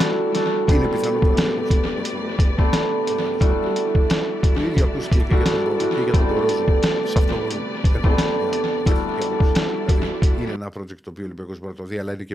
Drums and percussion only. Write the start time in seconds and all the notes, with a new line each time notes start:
0.00 snare, closed hi-hat
0.35 snare, closed hi-hat
0.68 kick, closed hi-hat
1.04 closed hi-hat
1.22 kick
1.37 snare, closed hi-hat
1.70 kick, closed hi-hat
2.05 closed hi-hat
2.39 kick, closed hi-hat
2.59 kick
2.73 snare, closed hi-hat
3.07 closed hi-hat
3.41 kick, closed hi-hat
3.76 closed hi-hat
3.95 kick
4.10 snare, closed hi-hat
4.43 kick, closed hi-hat
4.77 kick, closed hi-hat
5.12 kick, closed hi-hat
5.31 kick
5.46 snare, closed hi-hat
5.80 closed hi-hat
6.14 kick, closed hi-hat
6.49 closed hi-hat
6.68 kick
6.83 snare, closed hi-hat
7.16 kick, closed hi-hat
7.51 closed hi-hat
7.84 kick, closed hi-hat
8.04 kick
8.18 snare, closed hi-hat
8.53 closed hi-hat
8.86 kick, closed hi-hat
9.22 closed hi-hat
9.40 kick
9.55 snare, closed hi-hat
9.89 kick, closed hi-hat
10.22 kick, closed hi-hat